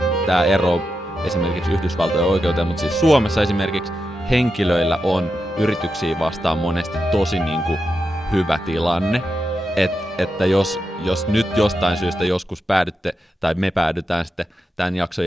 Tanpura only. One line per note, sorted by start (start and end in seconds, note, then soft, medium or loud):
0.00 0.48 G2 medium
0.00 1.07 D3 medium
0.00 1.65 G3 medium
0.48 2.82 G2 medium
1.07 3.24 D3 medium
1.65 2.25 G3 medium
2.25 3.84 G3 medium
2.82 5.00 G2 medium
3.25 5.58 D3 medium
3.84 4.42 G3 medium
4.42 6.16 G3 medium
5.00 7.31 G2 medium
5.58 7.89 D3 medium
6.16 6.75 G3 medium
6.75 8.47 G3 medium
7.32 9.61 G2 medium
7.90 10.21 D3 medium
8.47 9.05 G3 medium
9.05 10.78 G3 medium
9.62 11.94 G2 medium
10.21 12.27 D3 medium
10.78 11.36 G3 medium
11.36 12.27 G3 medium
11.94 12.27 G2 medium